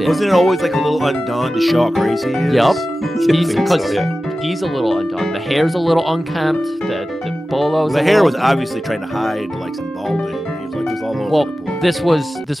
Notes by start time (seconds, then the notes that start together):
0.05 D3 C4 D5
0.31 F#3 A4
0.47 F#5
0.59 D4 C5
0.72 D3 A5
0.87 C4
1.00 C3 F#4 F#5
1.14 E5
1.27 D4
1.41 D3 B4
1.54 E4
1.68 E3 D4 D5
1.95 F#3 G4
2.08 E5
2.22 D4 B4
2.34 E3 F#5
2.49 D4
2.62 D3 F#4 E5
2.76 E5
2.89 D4
3.02 D3 B4
3.16 E4
3.29 E3 D4 D5
3.56 F#3 G4
3.70 E5
3.83 D4 B4
3.97 E3 F#5
4.11 D4
4.24 D3 F#4 E5
4.38 E5
4.51 D4
4.64 D3 B4
4.79 E4
4.91 D4 D5
5.18 F#3 G#4
5.31 E5
5.45 D4 B4
5.58 E3 F#5
5.73 D4
5.86 D3 F#4 E5
6.00 E5
6.13 D4
6.27 D3 B4
6.40 E4
6.54 D4 D5
6.81 F#3 G#4
6.94 E5
7.08 D4 B4
7.21 E3 F#5
7.35 D4
7.49 D3 F#4 E5
7.61 D5
7.76 C4
7.89 C3 A4
8.03 D4
8.16 C4 C5
8.42 E3 G4
8.57 D5
8.70 C4 A4
8.84 D3 E5
8.98 C4
9.10 C3 E4 D5
9.24 D5
9.39 C4
9.50 C3 A4
9.66 D4
9.78 C4 C5
10.05 E3 G4
10.19 D5
10.32 C4 A4
10.45 D3 E5
10.60 C4
10.73 C3 E4 D5
10.87 F#5
11.00 C4
11.13 C3 C5
11.27 D4
11.41 C4 D5
11.66 F#3 A4
11.82 F#5
11.94 D4 C5
12.08 D3 A5
12.22 C4
12.35 F#4 F#5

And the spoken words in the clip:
it. Wasn't it always like a little undone to show how crazy he is? Yep. I He's- think because- so, yeah. He's a little undone. The hair's a little unkempt. The the Well, bolo's the hair was undone. obviously trying to hide like some balding. He was like it was all over well. the place. This was this